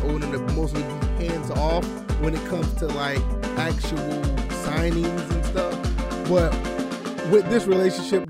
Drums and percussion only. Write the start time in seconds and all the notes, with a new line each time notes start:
0.09 shaker
0.22 snare, open hi-hat, shaker
0.36 shaker
0.49 kick, snare, closed hi-hat, tambourine, shaker
0.63 shaker
0.75 snare, open hi-hat, shaker
0.90 shaker
1.02 kick, snare, closed hi-hat, shaker
1.16 shaker
1.29 snare, open hi-hat, shaker
1.43 shaker
1.56 kick, snare, closed hi-hat, tambourine, shaker
1.70 shaker
1.83 snare, open hi-hat, shaker
1.97 shaker
2.09 kick, snare, closed hi-hat, shaker
2.23 shaker
2.36 snare, open hi-hat, shaker
2.51 shaker
2.63 kick, snare, closed hi-hat, tambourine, shaker
2.77 shaker
2.90 snare, open hi-hat, shaker
3.04 shaker
3.16 kick, snare, closed hi-hat, shaker
3.31 shaker
3.43 snare, open hi-hat, shaker
3.57 snare, shaker
3.70 kick, snare, closed hi-hat, tambourine, shaker
3.84 snare, shaker
3.97 snare, open hi-hat, shaker
4.11 snare, shaker
4.24 kick, snare, closed hi-hat, shaker
4.38 snare, shaker
4.50 snare, open hi-hat, shaker
4.65 snare, shaker
4.77 kick, snare, closed hi-hat, tambourine, shaker
4.91 snare, shaker
5.04 snare, open hi-hat, shaker
5.18 snare, shaker
5.31 kick, snare, closed hi-hat, shaker
5.45 snare, shaker
5.58 snare, open hi-hat, shaker
5.72 snare, shaker
5.84 kick, snare, closed hi-hat, tambourine, shaker
5.99 snare, shaker
6.11 snare, open hi-hat, shaker
6.25 snare, shaker
6.38 kick, snare, closed hi-hat, shaker
6.52 snare, shaker
6.65 snare, open hi-hat, shaker
6.79 snare, shaker
6.92 snare, closed hi-hat, tambourine, shaker
7.06 snare, shaker
7.18 open hi-hat, shaker
7.33 shaker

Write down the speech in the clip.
owner to mostly be hands off when it comes to like actual signings and stuff. But with this relationship